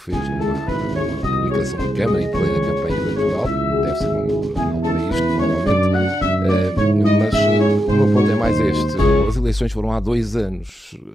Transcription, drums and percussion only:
0.12 concert bass drum medium
0.12 snare medium
0.12 crash soft
0.40 snare soft
0.54 snare medium
0.68 concert bass drum medium
0.68 snare medium
1.23 concert bass drum medium
1.23 snare medium
1.65 snare medium
1.79 concert bass drum medium
1.79 snare medium
2.06 snare soft
2.20 snare soft
2.34 concert bass drum medium
2.34 snare medium
2.62 snare soft
2.76 snare soft
2.89 concert bass drum medium
2.89 snare medium
3.45 concert bass drum medium
3.45 snare medium
3.86 snare medium
4.00 concert bass drum medium
4.00 snare medium
4.28 snare medium
4.42 snare soft
4.56 concert bass drum medium
4.56 snare medium
4.56 crash soft
4.83 snare medium
4.98 snare medium
5.11 concert bass drum medium
5.11 snare medium
5.66 concert bass drum medium
5.66 snare medium
6.08 snare medium
6.21 concert bass drum medium
6.21 snare medium
6.49 snare soft
6.63 snare medium
6.77 concert bass drum medium
6.77 snare medium
7.04 snare medium
7.18 snare medium
7.33 concert bass drum medium
7.33 snare medium
7.88 concert bass drum medium
7.88 snare medium
8.44 concert bass drum medium
8.44 snare medium
8.99 concert bass drum medium
8.99 snare medium
8.99 crash medium

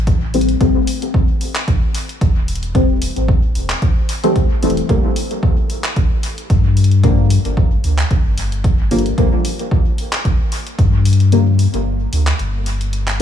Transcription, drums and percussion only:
0.07 kick loud
0.07 closed hi-hat medium
0.34 open hi-hat medium
0.41 closed hi-hat medium
0.49 closed hi-hat soft
0.61 kick loud
0.61 closed hi-hat medium
0.87 open hi-hat medium
1.02 closed hi-hat soft
1.14 kick loud
1.41 open hi-hat medium
1.56 clap medium
1.56 closed hi-hat soft
1.68 kick loud
1.68 closed hi-hat medium
1.95 open hi-hat medium
2.09 closed hi-hat soft
2.21 kick loud
2.21 closed hi-hat medium
2.48 open hi-hat medium
2.55 closed hi-hat soft
2.63 closed hi-hat soft
2.75 kick loud
2.75 closed hi-hat soft
3.02 open hi-hat medium
3.16 closed hi-hat soft
3.28 kick loud
3.55 open hi-hat medium
3.70 clap medium
3.70 closed hi-hat soft
3.82 kick loud
3.82 closed hi-hat soft
4.09 open hi-hat medium
4.24 closed hi-hat soft
4.36 kick loud
4.36 closed hi-hat soft
4.63 open hi-hat medium
4.70 closed hi-hat soft
4.77 closed hi-hat soft
4.89 kick loud
4.89 closed hi-hat soft
5.16 open hi-hat medium
5.31 closed hi-hat soft
5.43 kick loud
5.70 open hi-hat medium
5.84 clap medium
5.84 closed hi-hat soft
5.96 kick loud
5.96 closed hi-hat soft
6.23 open hi-hat medium
6.38 closed hi-hat soft
6.50 kick loud
6.50 closed hi-hat soft
6.77 open hi-hat medium
6.84 closed hi-hat soft
6.91 closed hi-hat soft
7.04 kick loud
7.04 closed hi-hat soft
7.30 open hi-hat medium
7.45 closed hi-hat soft
7.57 kick loud
7.84 open hi-hat medium
7.99 clap medium
7.99 closed hi-hat soft
8.11 kick loud
8.11 closed hi-hat soft
8.38 open hi-hat medium
8.52 closed hi-hat soft
8.64 kick loud
8.64 closed hi-hat soft
8.91 open hi-hat medium
8.98 closed hi-hat soft
9.06 closed hi-hat soft
9.18 kick loud
9.18 closed hi-hat soft
9.45 open hi-hat medium
9.59 closed hi-hat soft
9.71 kick loud
9.98 open hi-hat medium
10.13 clap medium
10.13 closed hi-hat soft
10.25 kick loud
10.25 closed hi-hat soft
10.52 open hi-hat medium
10.67 closed hi-hat soft
10.79 kick loud
10.79 closed hi-hat soft
11.05 open hi-hat medium
11.13 closed hi-hat soft
11.20 closed hi-hat soft
11.32 closed hi-hat soft
11.59 open hi-hat medium
11.74 closed hi-hat soft
12.13 open hi-hat medium
12.27 clap medium
12.27 closed hi-hat soft
12.39 closed hi-hat soft
12.66 open hi-hat medium
12.81 closed hi-hat soft
12.93 closed hi-hat medium
13.08 clap medium

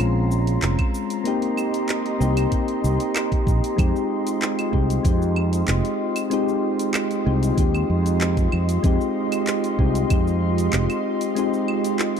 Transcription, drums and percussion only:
0.00 shaker soft
0.31 shaker medium
0.47 open hi-hat soft
0.47 shaker soft
0.62 clap loud
0.62 open hi-hat medium
0.62 shaker soft
0.79 kick medium
0.79 open hi-hat soft
0.79 claves medium
0.94 shaker medium
1.10 open hi-hat soft
1.10 shaker soft
1.25 open hi-hat medium
1.25 shaker soft
1.42 open hi-hat soft
1.57 claves medium
1.57 shaker medium
1.74 open hi-hat soft
1.74 shaker soft
1.89 clap loud
1.89 open hi-hat medium
1.89 shaker soft
2.06 open hi-hat soft
2.21 shaker medium
2.37 open hi-hat soft
2.37 claves medium
2.37 shaker soft
2.52 kick medium
2.52 open hi-hat medium
2.52 shaker soft
2.68 open hi-hat soft
2.84 shaker medium
3.00 open hi-hat soft
3.00 shaker soft
3.16 clap loud
3.16 open hi-hat medium
3.16 claves medium
3.16 shaker soft
3.32 kick medium
3.32 open hi-hat soft
3.47 kick loud
3.47 shaker medium
3.64 open hi-hat soft
3.64 shaker soft
3.78 kick loud
3.78 open hi-hat medium
3.78 claves medium
3.78 shaker medium
3.96 shaker soft
4.27 open hi-hat soft
4.27 shaker medium
4.42 clap loud
4.42 open hi-hat medium
4.42 shaker medium
4.59 open hi-hat soft
4.59 claves medium
4.59 shaker soft
4.73 kick medium
4.90 open hi-hat soft
4.90 shaker medium
5.05 kick loud
5.05 open hi-hat medium
5.05 shaker medium
5.22 shaker soft
5.36 claves medium
5.53 open hi-hat soft
5.53 shaker medium
5.68 clap loud
5.68 open hi-hat medium
5.68 shaker medium
5.85 open hi-hat soft
5.85 shaker soft
6.16 open hi-hat soft
6.16 claves medium
6.16 shaker medium
6.31 open hi-hat medium
6.31 shaker medium
6.49 shaker soft
6.79 open hi-hat soft
6.79 shaker medium
6.94 clap loud
6.94 open hi-hat medium
6.94 claves medium
6.94 shaker medium
7.11 open hi-hat soft
7.11 shaker soft
7.43 open hi-hat soft
7.43 shaker medium
7.58 kick loud
7.58 open hi-hat medium
7.58 shaker medium
7.75 claves medium
7.75 shaker soft
8.06 open hi-hat soft
8.06 shaker medium
8.21 clap loud
8.21 open hi-hat medium
8.21 shaker medium
8.37 kick loud
8.37 open hi-hat soft
8.37 shaker soft
8.52 claves medium
8.69 open hi-hat soft
8.69 shaker medium
8.84 kick loud
8.84 open hi-hat medium
8.84 shaker medium
9.01 shaker soft
9.32 open hi-hat soft
9.32 claves medium
9.32 shaker medium
9.47 clap loud
9.47 open hi-hat medium
9.47 shaker medium
9.64 open hi-hat soft
9.64 shaker soft
9.79 kick medium
9.95 open hi-hat soft
9.95 shaker medium
10.10 kick loud
10.10 open hi-hat medium
10.10 claves medium
10.10 shaker medium
10.28 shaker soft
10.58 open hi-hat soft
10.58 shaker medium
10.73 clap loud
10.73 open hi-hat medium
10.73 shaker medium
10.90 open hi-hat soft
10.90 claves medium
10.90 shaker soft
11.21 open hi-hat soft
11.21 shaker medium
11.36 open hi-hat medium
11.36 shaker medium
11.54 shaker soft
11.68 claves medium
11.84 open hi-hat soft
11.84 shaker medium
11.99 clap loud
11.99 open hi-hat medium
11.99 shaker medium

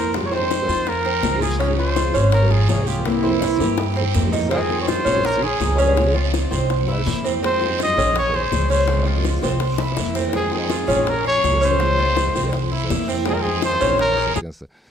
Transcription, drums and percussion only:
0.14 high bongo medium
0.14 long guiro medium
0.50 high bongo medium
0.50 short guiro medium
0.69 high bongo soft
0.69 short guiro medium
0.87 high bongo medium
0.87 long guiro medium
1.05 high bongo soft
1.23 high bongo soft
1.23 low bongo medium
1.23 short guiro medium
1.42 high bongo soft
1.42 short guiro medium
1.60 high bongo medium
1.60 long guiro medium
1.96 high bongo medium
1.96 short guiro medium
2.14 high bongo soft
2.14 short guiro medium
2.32 high bongo medium
2.32 long guiro medium
2.51 high bongo soft
2.69 high bongo soft
2.69 low bongo medium
2.69 short guiro medium
2.87 high bongo soft
2.87 short guiro medium
3.05 high bongo medium
3.05 long guiro medium
3.42 high bongo medium
3.42 short guiro medium
3.60 high bongo soft
3.60 short guiro medium
3.78 high bongo loud
3.78 long guiro medium
4.14 low bongo medium
4.14 short guiro medium
4.33 low bongo medium
4.33 short guiro medium
4.51 high bongo medium
4.51 long guiro medium
4.88 high bongo medium
4.88 short guiro medium
5.06 high bongo soft
5.06 short guiro medium
5.24 high bongo medium
5.24 long guiro medium
5.43 high bongo soft
5.60 high bongo soft
5.60 low bongo medium
5.60 short guiro medium
5.78 high bongo soft
5.78 short guiro medium
5.97 high bongo medium
5.97 long guiro medium
6.34 high bongo medium
6.34 short guiro medium
6.52 high bongo soft
6.52 short guiro medium
6.70 high bongo medium
6.70 long guiro medium
6.89 high bongo soft
7.07 high bongo soft
7.07 low bongo medium
7.07 short guiro medium
7.26 high bongo soft
7.26 short guiro medium
7.44 high bongo medium
7.44 long guiro medium
7.80 high bongo medium
7.80 short guiro medium
7.98 high bongo soft
7.98 short guiro medium
8.16 high bongo medium
8.16 long guiro medium
8.34 high bongo soft
8.52 high bongo soft
8.52 low bongo medium
8.52 short guiro medium
8.70 high bongo soft
8.70 short guiro medium
8.88 high bongo medium
8.88 long guiro medium
9.25 high bongo medium
9.25 short guiro medium
9.42 high bongo soft
9.42 short guiro medium
9.60 high bongo medium
9.60 long guiro medium
9.78 high bongo medium
9.97 high bongo medium
9.97 short guiro medium
10.15 low bongo medium
10.15 short guiro medium
10.33 high bongo medium
10.33 long guiro medium
10.70 high bongo medium
10.70 short guiro medium
10.89 high bongo soft
10.89 short guiro medium
11.07 high bongo medium
11.07 long guiro medium
11.26 high bongo soft
11.44 high bongo soft
11.44 low bongo medium
11.44 short guiro medium
11.62 high bongo soft
11.62 short guiro medium
11.80 high bongo medium
11.80 long guiro medium
12.17 high bongo medium
12.17 short guiro medium
12.35 high bongo soft
12.35 short guiro medium
12.53 high bongo medium
12.53 long guiro medium
12.72 high bongo soft
12.90 high bongo soft
12.90 low bongo medium
12.90 short guiro medium
13.09 high bongo soft
13.09 short guiro medium
13.26 high bongo medium
13.26 long guiro medium
13.62 high bongo medium
13.62 short guiro medium
13.81 high bongo soft
13.81 short guiro medium
13.98 high bongo medium
13.98 long guiro medium
14.18 high bongo soft
14.36 high bongo soft
14.36 low bongo medium
14.36 short guiro medium

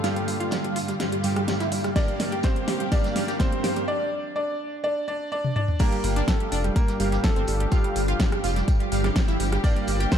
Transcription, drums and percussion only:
0.04 snare medium
0.04 closed hi-hat medium
0.04 tambourine medium
0.16 closed hi-hat soft
0.28 open hi-hat loud
0.28 tambourine medium
0.40 closed hi-hat soft
0.51 snare loud
0.51 snare medium
0.51 closed hi-hat medium
0.51 tambourine medium
0.64 closed hi-hat soft
0.76 open hi-hat loud
0.76 tambourine medium
0.88 snare soft
0.88 closed hi-hat soft
1.00 snare medium
1.00 closed hi-hat medium
1.00 tambourine medium
1.12 closed hi-hat soft
1.23 open hi-hat loud
1.23 tambourine medium
1.36 cross-stick medium
1.36 closed hi-hat soft
1.48 snare medium
1.48 snare loud
1.48 closed hi-hat medium
1.48 tambourine medium
1.60 snare medium
1.60 closed hi-hat soft
1.72 open hi-hat loud
1.72 tambourine medium
1.84 cross-stick medium
1.84 snare soft
1.84 closed hi-hat soft
1.96 kick loud
1.96 snare medium
1.96 closed hi-hat medium
1.96 tambourine medium
2.08 closed hi-hat soft
2.20 snare medium
2.20 open hi-hat loud
2.20 tambourine medium
2.32 closed hi-hat soft
2.43 kick loud
2.43 snare loud
2.43 snare medium
2.43 closed hi-hat medium
2.43 tambourine medium
2.56 closed hi-hat soft
2.68 snare medium
2.68 open hi-hat loud
2.68 tambourine medium
2.80 closed hi-hat soft
2.92 kick loud
2.92 snare medium
2.92 closed hi-hat medium
2.92 tambourine loud
3.04 snare medium
3.04 closed hi-hat soft
3.16 snare medium
3.16 open hi-hat loud
3.16 tambourine medium
3.28 snare medium
3.28 closed hi-hat soft
3.39 kick loud
3.39 snare loud
3.39 snare medium
3.39 closed hi-hat medium
3.39 tambourine medium
3.52 closed hi-hat soft
3.64 snare medium
3.64 open hi-hat loud
3.64 tambourine medium
3.76 closed hi-hat soft
5.44 high tom medium
5.56 mid tom medium
5.68 mid tom medium
5.79 kick loud
5.79 closed hi-hat medium
5.79 tambourine medium
5.79 crash loud
5.92 closed hi-hat soft
6.04 open hi-hat loud
6.04 tambourine medium
6.16 closed hi-hat soft
6.28 kick loud
6.28 snare loud
6.28 closed hi-hat medium
6.28 tambourine medium
6.40 closed hi-hat soft
6.52 open hi-hat loud
6.52 tambourine medium
6.64 closed hi-hat soft
6.76 kick loud
6.76 closed hi-hat medium
6.76 tambourine medium
6.88 snare soft
6.88 closed hi-hat soft
7.00 open hi-hat loud
7.00 tambourine medium
7.12 snare medium
7.12 closed hi-hat soft
7.24 kick loud
7.24 snare loud
7.24 closed hi-hat medium
7.24 tambourine loud
7.36 closed hi-hat soft
7.47 open hi-hat loud
7.47 tambourine medium
7.60 closed hi-hat soft
7.72 kick loud
7.72 closed hi-hat medium
7.72 tambourine medium
7.84 closed hi-hat soft
7.96 open hi-hat loud
7.96 tambourine medium
8.08 closed hi-hat soft
8.19 kick loud
8.19 snare loud
8.19 closed hi-hat medium
8.19 tambourine medium
8.32 cross-stick medium
8.32 closed hi-hat soft
8.44 open hi-hat loud
8.44 tambourine medium
8.56 snare medium
8.56 closed hi-hat soft
8.68 kick loud
8.68 closed hi-hat medium
8.68 tambourine loud
8.80 closed hi-hat soft
8.92 open hi-hat loud
8.92 tambourine medium
9.04 cross-stick medium
9.04 snare soft
9.04 closed hi-hat soft
9.16 kick loud
9.16 snare loud
9.16 closed hi-hat medium
9.16 tambourine medium
9.28 snare medium
9.28 closed hi-hat soft
9.40 open hi-hat loud
9.40 tambourine medium
9.52 cross-stick medium
9.52 snare soft
9.52 closed hi-hat soft
9.64 kick loud
9.64 closed hi-hat medium
9.64 tambourine loud
9.76 closed hi-hat soft
9.87 open hi-hat loud
9.87 tambourine medium
10.00 closed hi-hat soft
10.11 kick loud
10.11 snare loud
10.11 closed hi-hat medium
10.11 tambourine medium

